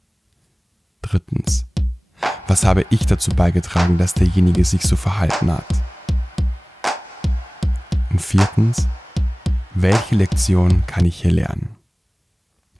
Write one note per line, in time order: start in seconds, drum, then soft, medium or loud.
1.47 kick loud
1.77 kick loud
2.24 clap medium
2.63 kick loud
3.01 kick loud
3.31 kick loud
3.78 clap medium
4.17 kick loud
4.55 kick loud
4.84 kick loud
5.32 clap medium
5.70 kick loud
6.09 kick loud
6.38 kick loud
6.86 clap medium
7.24 kick loud
7.63 kick loud
7.92 kick loud
8.40 clap medium
8.78 kick loud
9.17 kick loud
9.46 kick loud
9.93 clap medium
10.32 kick loud
10.70 kick loud